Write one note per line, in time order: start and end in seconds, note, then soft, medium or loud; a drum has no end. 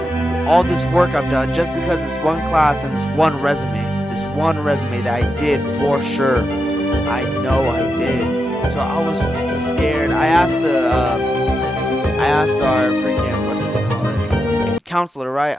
0.00 2.86 G4 medium
0.00 0.44 B4 medium
0.05 0.55 E2 medium
0.05 0.62 B3 medium
0.05 0.33 B4 soft
0.05 0.34 E5 medium
0.05 0.32 G5 soft
0.33 0.61 B4 soft
0.33 0.61 E5 soft
0.33 0.60 G5 soft
0.61 1.12 C2 medium
0.61 1.76 C4 medium
0.61 0.90 C5 medium
0.61 2.86 E5 medium
0.61 0.90 E5 soft
0.61 0.89 G5 soft
0.61 taiko soft
0.91 1.17 C5 soft
0.91 1.18 E5 soft
0.91 1.18 G5 soft
1.18 1.69 C2 medium
1.18 1.46 C5 soft
1.18 1.46 E5 soft
1.18 1.47 G5 soft
1.47 1.74 C5 soft
1.47 1.75 E5 soft
1.47 1.76 G5 soft
1.75 2.26 C2 soft
1.75 2.33 E4 medium
1.75 2.03 C5 soft
1.75 2.04 E5 soft
1.75 2.05 G5 soft
2.05 2.31 C5 soft
2.05 2.33 E5 soft
2.05 2.33 G5 soft
2.33 2.84 C2 soft
2.33 2.90 A3 medium
2.33 2.61 C5 soft
2.33 2.62 E5 soft
2.33 2.62 G5 soft
2.62 2.90 C5 soft
2.62 2.92 E5 soft
2.62 2.92 G5 soft
2.91 3.42 G1 soft
2.91 4.93 G3 soft
2.91 4.60 G4 soft
2.91 3.19 A#4 soft
2.91 4.60 D5 soft
2.91 3.20 D5 soft
2.91 3.20 G5 soft
3.20 3.48 A#4 soft
3.20 3.49 D5 soft
3.20 3.48 G5 soft
3.49 4.00 G1 soft
3.49 3.76 A#4 soft
3.49 3.78 D5 soft
3.49 3.77 G5 soft
3.78 4.05 A#4 soft
3.78 4.07 D5 soft
3.78 4.06 G5 soft
4.06 4.57 G1 soft
4.06 4.35 A#4 soft
4.06 4.35 D5 soft
4.06 4.35 G5 soft
4.36 4.64 A#4 soft
4.36 4.64 D5 soft
4.36 4.63 G5 soft
4.63 5.15 G1 soft
4.63 5.17 G#3 medium
4.63 5.18 G#4 soft
4.63 4.92 A#4 soft
4.63 4.93 D5 soft
4.63 4.92 G5 soft
4.93 5.21 A#4 soft
4.93 5.22 D5 soft
4.93 5.22 G5 soft
5.21 5.27 G1 medium
5.21 5.28 G1 medium
5.21 5.27 G2 medium
5.21 9.74 G3 medium
5.21 9.75 G3 medium
5.21 6.36 A#3 medium
5.21 7.46 D4 medium
5.21 9.74 G4 medium
5.21 7.45 A#4 medium
5.21 5.28 A#4 soft
5.21 6.34 A#4 medium
5.21 6.36 A#4 medium
5.21 7.46 D5 medium
5.21 5.27 G5 soft
5.21 taiko medium
5.36 5.42 G2 soft
5.36 5.42 A4 soft
5.36 5.42 F5 soft
5.50 5.56 G1 soft
5.50 5.56 G2 soft
5.50 5.56 A#4 soft
5.50 5.57 G5 soft
5.64 5.70 G2 soft
5.64 5.71 G4 soft
5.64 5.71 D5 soft
5.79 5.85 G1 medium
5.79 5.85 G2 medium
5.79 5.85 A#4 medium
5.79 5.85 G5 medium
5.93 6.00 G2 soft
5.93 5.99 A4 soft
5.93 5.99 F5 soft
6.35 6.42 G1 medium
6.35 6.42 G2 medium
6.35 7.32 D4 medium
6.35 6.41 A#4 medium
6.35 7.50 D5 medium
6.35 7.51 D5 medium
6.35 6.41 G5 medium
6.35 taiko medium
6.49 6.56 G2 soft
6.49 6.55 A4 soft
6.49 6.55 F5 soft
6.77 6.85 G2 soft
6.77 6.84 G4 soft
6.77 6.83 D5 soft
6.91 6.98 G1 medium
6.91 6.99 G1 medium
6.91 6.99 G2 medium
6.91 6.98 A#4 medium
6.91 6.97 G5 medium
6.91 taiko medium
7.06 7.13 G2 soft
7.06 7.12 A4 soft
7.06 7.12 F5 soft
7.21 7.27 G1 soft
7.21 7.27 G2 soft
7.21 7.27 A#4 soft
7.21 7.27 G5 soft
7.35 7.41 G2 soft
7.35 7.41 G4 soft
7.35 7.41 D5 soft
7.49 7.55 E1 medium
7.49 7.56 E1 medium
7.49 7.55 E2 medium
7.49 9.75 B3 medium
7.49 8.05 E4 medium
7.49 7.55 B4 medium
7.49 9.79 B4 medium
7.49 12.05 E5 medium
7.49 8.06 E5 medium
7.49 7.55 G5 medium
7.49 taiko medium
7.64 7.70 E2 soft
7.64 7.70 A#4 soft
7.64 7.70 F5 soft
7.78 7.83 E1 soft
7.78 7.84 E1 soft
7.78 7.84 E2 soft
7.78 7.84 B4 soft
7.78 7.83 G5 soft
7.92 7.98 E2 soft
7.92 7.98 G4 soft
7.92 7.98 E5 soft
8.06 8.12 E1 medium
8.06 8.13 E1 medium
8.06 8.12 E2 medium
8.06 8.49 B3 medium
8.06 8.12 B4 medium
8.06 8.49 B4 medium
8.06 8.50 B4 medium
8.06 8.12 G5 medium
8.20 8.27 E2 soft
8.20 8.26 A#4 soft
8.20 8.26 F5 soft
8.49 8.64 A3 medium
8.49 8.63 A4 medium
8.49 8.64 A4 medium
8.62 8.69 E1 medium
8.62 8.68 E2 medium
8.62 9.20 G3 medium
8.62 9.21 G4 medium
8.62 8.69 B4 medium
8.62 8.69 G5 medium
8.62 taiko medium
8.77 8.83 E2 soft
8.77 8.83 A#4 soft
8.77 8.83 F5 soft
9.06 9.12 E2 soft
9.06 9.12 G4 medium
9.06 9.12 E5 soft
9.19 9.26 E1 medium
9.19 9.26 E2 medium
9.19 9.79 B3 medium
9.19 9.77 B4 medium
9.19 9.26 B4 medium
9.19 9.77 B4 medium
9.19 9.26 G5 medium
9.19 taiko medium
9.34 9.40 E2 soft
9.34 9.40 A#4 soft
9.34 9.40 F5 medium
9.48 9.55 E1 soft
9.48 9.55 E2 soft
9.48 9.55 B4 soft
9.48 9.54 G5 soft
9.63 9.69 E2 soft
9.63 9.70 G4 medium
9.63 9.70 E5 soft
9.78 9.84 C2 medium
9.78 9.84 C3 medium
9.78 12.01 G3 medium
9.78 12.02 G3 medium
9.78 14.13 C4 medium
9.78 10.92 E4 medium
9.78 12.02 G4 medium
9.78 9.84 C5 medium
9.78 14.32 C5 medium
9.78 9.84 E5 medium
9.78 10.90 E5 medium
9.78 10.93 E5 medium
9.78 taiko medium
9.92 9.98 C3 soft
9.92 9.98 A#4 soft
9.92 9.99 D5 medium
10.07 10.12 C2 soft
10.07 10.13 C2 soft
10.07 10.12 C3 soft
10.07 10.13 C5 soft
10.07 10.13 E5 soft
10.20 10.27 C3 soft
10.20 10.26 G4 soft
10.20 10.26 C5 soft
10.35 10.41 C2 medium
10.35 10.41 C3 medium
10.35 10.41 C5 medium
10.35 10.41 E5 medium
10.49 10.55 C3 medium
10.49 10.56 A#4 medium
10.49 10.56 D5 soft
10.91 10.97 C2 medium
10.91 10.98 C2 medium
10.91 10.97 C3 medium
10.91 12.05 G4 medium
10.91 10.97 C5 medium
10.91 10.97 E5 medium
10.91 12.03 G5 medium
10.91 12.06 G5 medium
10.91 taiko medium
11.06 11.11 C3 medium
11.06 11.12 A#4 medium
11.06 11.12 D5 medium
11.34 11.40 C3 medium
11.34 11.40 G4 medium
11.34 11.40 C5 medium
11.48 11.54 C2 medium
11.48 11.53 C3 medium
11.48 11.54 C5 medium
11.48 11.54 E5 medium
11.48 taiko medium
11.61 11.67 C3 medium
11.61 11.68 A#4 medium
11.61 11.68 D5 medium
11.76 11.82 C2 medium
11.76 11.82 C3 medium
11.76 11.82 C5 medium
11.76 11.82 E5 medium
11.90 11.96 C3 medium
11.90 11.96 G4 medium
11.90 11.96 C5 medium
12.03 12.10 G#1 medium
12.03 12.11 G#1 medium
12.03 12.10 G#2 medium
12.03 14.13 D#3 medium
12.03 14.31 G#3 medium
12.03 14.31 D#4 medium
12.03 12.60 G#4 medium
12.03 12.10 C5 medium
12.03 12.10 D#5 medium
12.03 14.31 D#5 medium
12.03 12.61 G#5 medium
12.03 taiko loud
12.18 12.24 G#2 medium
12.18 12.25 A#4 medium
12.18 12.24 D5 medium
12.18 taiko mid soft
12.33 12.39 G#1 medium
12.33 12.39 G#2 medium
12.33 12.39 C5 soft
12.33 12.39 D#5 medium
12.47 12.53 G#2 medium
12.47 12.53 G#4 medium
12.47 12.54 C5 medium
12.60 12.67 G#1 medium
12.60 12.68 G#1 medium
12.60 12.67 G#2 medium
12.60 13.04 D#4 loud
12.60 12.68 C5 medium
12.60 13.04 D#5 medium
12.60 12.68 D#5 medium
12.60 13.04 D#5 medium
12.76 12.81 G#2 medium
12.76 12.82 A#4 medium
12.76 12.82 D5 medium
13.02 13.17 C4 medium
13.02 13.19 C5 medium
13.17 13.24 G#1 medium
13.17 13.25 G#1 medium
13.17 13.24 G#2 medium
13.17 13.73 G#3 medium
13.17 13.75 G#4 medium
13.17 13.76 G#4 medium
13.17 13.24 C5 medium
13.17 13.24 D#5 medium
13.17 taiko medium
13.32 13.38 G#2 medium
13.32 13.39 A#4 medium
13.32 13.39 D5 medium
13.60 13.66 G#2 medium
13.60 13.66 G#4 medium
13.60 13.66 C5 medium
13.60 taiko mid soft
13.74 13.80 G#1 medium
13.74 13.81 G#1 medium
13.74 13.80 G#2 medium
13.74 13.81 C5 medium
13.74 13.81 D#5 medium
13.74 taiko low-mid medium
13.88 13.95 G#2 medium
13.88 13.95 A#4 medium
13.88 13.95 D5 medium
13.88 taiko low-mid medium
14.02 14.08 G#1 medium
14.02 14.09 G#1 medium
14.02 14.09 G#2 medium
14.02 14.10 C5 medium
14.02 14.09 D#5 medium
14.02 taiko low-mid medium
14.16 14.23 G#2 medium
14.16 14.23 G#4 medium
14.16 14.24 C5 medium
14.16 taiko low medium
14.30 14.43 G1 medium
14.30 14.39 G1 medium
14.30 14.39 G2 medium
14.30 14.78 G2 medium
14.30 14.78 D3 medium
14.30 14.78 A#3 medium
14.30 14.78 A#3 loud
14.30 14.78 D4 medium
14.30 14.78 G4 medium
14.30 14.78 A#4 medium
14.30 14.40 A#4 medium
14.30 14.78 A#4 medium
14.30 14.78 G5 medium
14.30 14.39 G5 medium
14.30 taiko medium
14.45 taiko mid soft
14.59 14.68 G1 medium
14.59 14.71 G1 medium
14.59 14.67 G2 medium
14.59 14.68 A#4 medium
14.59 14.68 G5 medium